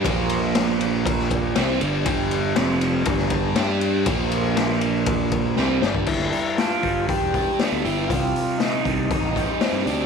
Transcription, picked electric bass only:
0.04 1.52 A#1 medium
1.57 1.80 C2 medium
1.81 2.05 G1 loud
2.06 2.53 G1 medium
2.57 3.04 F1 medium
3.06 3.54 G1 medium
3.58 4.05 G2 medium
4.06 5.54 A#1 medium
5.58 5.81 C2 medium
5.82 6.06 G1 medium
6.08 6.31 G1 medium
6.83 7.06 G1 medium
7.22 7.44 E1 medium
7.72 7.84 D2 medium
7.85 8.08 G1 medium
8.10 8.32 C2 medium
8.86 9.08 C2 medium
9.22 9.45 A1 medium
9.72 9.84 G2 medium
9.86 10.06 D2 medium

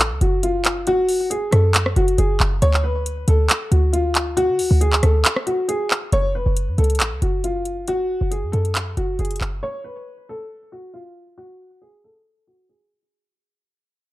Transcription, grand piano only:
0.00 0.19 A4 medium
0.21 0.40 F#4 medium
0.43 0.84 F4 medium
0.87 1.28 F#4 loud
1.30 1.49 G#4 medium
1.51 1.93 A4 medium
1.97 2.15 F#4 medium
2.18 2.37 G#4 medium
2.62 2.81 C#5 loud
2.83 3.25 B4 medium
3.29 3.69 A4 medium
3.71 3.90 F#4 medium
3.93 4.34 F4 medium
4.37 4.78 F#4 loud
4.81 4.99 G#4 medium
5.03 5.44 A4 medium
5.47 5.65 F#4 medium
5.68 5.87 G#4 medium
6.13 6.31 C#5 loud
6.35 6.76 B4 medium
6.78 7.19 A4 medium
7.22 7.41 F#4 medium
7.44 7.85 F4 medium
7.88 8.29 F#4 loud
8.31 8.50 G#4 medium
8.52 8.94 A4 medium
8.97 9.16 F#4 medium
9.19 9.38 G#4 medium
9.63 9.81 C#5 loud
9.84 10.26 B4 medium
10.29 10.70 A4 medium
10.72 10.91 F#4 medium
10.94 11.35 F4 medium
11.38 11.79 F#4 loud
11.82 12.00 G#4 medium
12.04 12.45 A4 medium
12.47 12.66 F#4 medium
12.69 12.88 G#4 medium

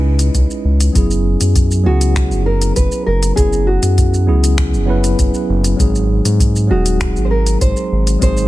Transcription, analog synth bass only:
0.00 0.30 C#2 medium
0.35 0.47 C#2 medium
0.65 0.90 C#2 medium
0.95 1.36 F#1 loud
1.41 1.87 F#2 medium
1.86 2.33 C#2 medium
2.31 2.72 F#1 medium
2.77 2.89 F#1 medium
3.07 3.32 F#1 medium
3.38 3.79 F#1 loud
3.83 4.29 F#2 medium
4.28 4.75 C#2 medium
4.74 5.15 F#1 loud
5.19 5.32 F#1 medium
5.49 5.74 F#1 loud
5.79 6.21 G#1 loud
6.25 6.72 G#2 medium
6.70 7.17 D#1 medium
7.16 7.57 G#1 loud
7.61 7.74 G#1 medium
7.92 8.17 G#1 medium
8.22 8.48 G#1 medium

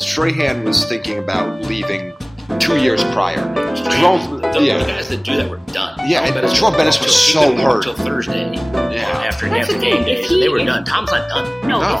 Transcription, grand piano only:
0.00 0.35 D5 medium
0.39 0.65 D5 medium
0.66 0.76 E3 medium
0.66 0.76 A3 medium
0.66 0.76 A#3 medium
0.66 0.76 D4 medium
0.81 1.06 D5 medium
1.09 1.34 C5 medium
1.34 1.50 E3 medium
1.34 1.50 A3 medium
1.34 1.50 A#3 medium
1.34 1.50 D4 medium
1.38 1.80 D5 medium
1.83 2.09 D5 medium
2.50 2.65 F3 medium
2.50 2.66 A3 medium
2.50 2.66 B3 medium
2.50 2.66 E4 medium
2.70 2.80 D4 medium
2.70 2.80 A4 medium
2.70 2.80 B4 medium
2.70 2.80 D5 medium
2.83 2.98 C4 medium
2.83 2.98 C5 medium
2.97 3.07 F3 medium
2.97 3.07 A3 medium
2.97 3.07 B3 medium
2.97 3.07 F4 medium
2.97 3.35 G4 medium
2.97 3.35 B4 medium
3.36 3.52 F3 medium
3.36 3.52 A3 medium
3.36 3.52 B3 medium
3.36 3.53 E4 medium
3.56 3.65 D4 medium
3.56 3.66 A4 medium
3.56 3.66 B4 medium
3.56 3.66 D5 loud
3.66 3.82 G#3 medium
3.66 3.82 B3 medium
3.66 3.84 C4 medium
3.66 3.82 D4 medium
3.66 3.82 E4 medium
3.66 3.84 C5 medium
3.85 4.22 B3 medium
3.85 4.22 E4 medium
3.85 4.22 G#4 medium
3.85 4.22 B4 medium
4.43 4.53 E4 medium
4.43 4.53 G#4 medium
4.43 4.53 B4 medium
4.43 4.53 E5 loud
4.56 4.71 C#4 medium
4.56 4.71 C#5 medium
4.69 4.80 G3 medium
4.69 4.80 B3 medium
4.69 4.80 C4 medium
4.69 4.80 E4 medium
4.69 5.09 G4 medium
4.69 5.09 A4 medium
4.69 5.08 C5 medium
5.28 5.38 G3 medium
5.28 5.38 B3 medium
5.28 5.38 C4 medium
5.28 5.38 E4 medium
5.99 6.14 F#5 medium
6.15 6.26 E5 medium
6.28 6.44 D5 medium
6.42 6.53 F#3 medium
6.42 6.53 B3 medium
6.42 6.53 C4 medium
6.42 6.53 E4 medium
6.42 6.55 C#5 medium
6.59 6.73 C5 medium
6.74 6.84 D5 loud
6.86 7.01 C#5 medium
7.02 7.12 C5 medium
7.15 7.56 B4 medium
7.56 7.67 F3 medium
7.56 7.68 A3 medium
7.56 7.68 B3 medium
7.56 7.68 E4 medium
7.99 8.14 F3 medium
7.99 8.14 A3 medium
7.99 8.14 B3 medium
7.99 8.14 E4 medium
8.28 8.70 F3 medium
8.28 8.70 A3 medium
8.28 8.70 B3 medium
8.28 8.71 E4 medium
8.73 8.83 F#3 medium
8.73 8.84 B3 medium
8.73 8.84 C4 medium
8.73 8.84 E4 medium
8.73 9.02 D5 loud
9.06 9.31 C5 medium
9.43 9.58 F3 medium
9.43 9.58 A3 medium
9.43 9.58 B3 medium
9.43 9.59 E4 medium
9.72 10.14 F3 medium
9.72 10.15 A3 soft
9.72 10.15 B3 medium
9.72 10.15 G4 medium
9.91 10.17 D5 loud
10.23 10.47 B4 medium
10.58 10.74 F3 medium
10.58 10.74 A3 soft
10.58 10.74 B3 soft
10.58 10.74 E4 medium
11.08 11.33 D5 loud
11.36 11.61 B4 medium
11.63 11.73 E3 medium
11.63 11.73 A3 medium
11.63 11.73 A#3 medium
11.63 11.73 D4 medium
11.94 11.98 E5 medium

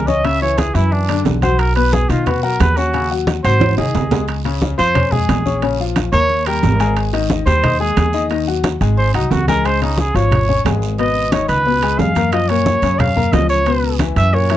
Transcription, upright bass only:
0.00 0.69 C#2 medium
0.75 1.22 F#2 medium
1.25 2.04 B1 medium
2.09 2.56 B2 medium
2.60 3.38 D#2 medium
3.44 3.76 G#1 loud
3.78 3.93 C2 medium
3.95 4.73 C#2 medium
4.79 5.26 F2 medium
5.29 6.07 A#1 medium
6.12 6.59 D#2 loud
6.63 7.41 G#1 loud
7.46 7.93 D#2 loud
7.97 8.75 D#2 loud
8.81 9.12 G#1 medium
9.14 9.30 C2 medium
9.31 10.09 C#2 loud
10.15 10.62 G#1 medium
10.65 11.43 G#1 medium
11.49 11.96 C#2 loud
11.99 12.77 F#2 medium
12.82 13.29 F#2 medium
13.32 14.11 C#2 medium
14.16 14.57 F#2 medium

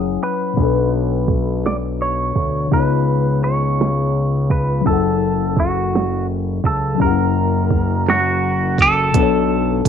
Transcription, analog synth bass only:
0.00 0.18 F#1 medium
0.58 2.32 B1 loud
2.36 2.68 D2 medium
2.73 4.82 C#2 loud
4.87 6.61 F#1 loud
6.64 6.97 C#2 medium
7.01 9.11 F#1 loud
9.15 9.82 B1 loud

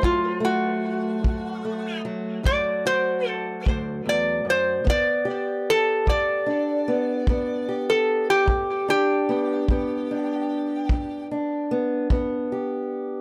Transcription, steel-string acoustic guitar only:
0.00 0.74 D2 medium
0.00 2.04 F#3 medium
0.00 0.39 A3 medium
0.40 1.63 A3 medium
1.23 1.96 D2 medium
1.65 4.86 A3 medium
2.05 2.43 F#3 medium
2.43 3.16 D2 medium
2.43 4.84 F#3 medium
2.86 4.81 F#4 medium
3.66 4.05 D2 medium
4.06 4.44 E2 medium
4.45 4.84 F#2 medium
4.84 5.57 G2 medium
4.84 6.87 B3 medium
5.25 7.67 G4 medium
6.06 6.79 G2 medium
6.46 8.88 D4 medium
6.88 7.29 B3 medium
7.28 8.00 G2 medium
7.28 9.28 B3 medium
7.69 9.64 G4 medium
8.46 9.19 G2 medium
8.88 10.11 D4 medium
9.29 9.64 B3 medium
9.70 10.42 G2 medium
9.70 11.70 B3 medium
10.11 11.31 D4 medium
10.89 11.62 G2 medium
11.31 13.21 D4 medium
11.71 12.10 B3 medium
12.10 12.82 G2 medium
12.10 13.21 B3 medium
12.52 13.21 G4 medium

